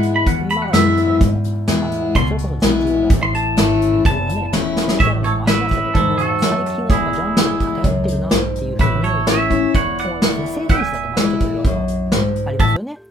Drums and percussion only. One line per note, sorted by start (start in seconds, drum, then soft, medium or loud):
0.03 closed hi-hat medium
0.26 kick loud
0.26 closed hi-hat medium
0.50 closed hi-hat medium
0.73 snare loud
0.73 closed hi-hat medium
0.97 closed hi-hat medium
1.21 kick loud
1.21 closed hi-hat loud
1.44 closed hi-hat medium
1.68 snare loud
1.68 closed hi-hat medium
1.92 closed hi-hat medium
2.15 kick medium
2.15 closed hi-hat medium
2.38 closed hi-hat medium
2.62 snare loud
2.62 closed hi-hat medium
2.86 closed hi-hat medium
3.10 kick loud
3.10 closed hi-hat loud
3.34 closed hi-hat medium
3.57 snare loud
3.57 closed hi-hat medium
3.82 closed hi-hat medium
4.05 kick loud
4.05 closed hi-hat medium
4.29 closed hi-hat medium
4.53 snare loud
4.53 closed hi-hat medium
4.77 snare medium
4.89 snare medium
5.00 kick loud
5.00 closed hi-hat medium
5.24 closed hi-hat medium
5.47 snare loud
5.47 closed hi-hat medium
5.71 kick medium
5.71 closed hi-hat medium
5.95 kick loud
5.95 closed hi-hat medium
6.18 closed hi-hat medium
6.42 snare loud
6.42 closed hi-hat medium
6.66 closed hi-hat medium
6.90 kick loud
6.90 closed hi-hat medium
7.13 closed hi-hat medium
7.37 snare loud
7.37 closed hi-hat medium
7.60 kick medium
7.60 closed hi-hat medium
7.84 kick loud
7.84 closed hi-hat medium
8.08 closed hi-hat medium
8.31 snare loud
8.31 closed hi-hat medium
8.55 closed hi-hat medium
8.79 kick loud
8.79 closed hi-hat medium
9.03 closed hi-hat medium
9.27 snare loud
9.27 closed hi-hat medium
9.51 kick medium
9.51 closed hi-hat medium
9.75 kick loud
9.75 closed hi-hat medium
9.98 closed hi-hat medium
10.22 snare loud
10.22 closed hi-hat medium
10.46 closed hi-hat medium
10.69 kick loud
10.69 closed hi-hat medium
10.93 closed hi-hat medium
11.17 snare loud
11.17 closed hi-hat medium
11.40 kick medium
11.40 closed hi-hat medium
11.64 kick loud
11.64 closed hi-hat medium
11.88 closed hi-hat medium
12.12 snare loud
12.12 closed hi-hat medium
12.36 closed hi-hat medium
12.59 kick loud
12.59 closed hi-hat medium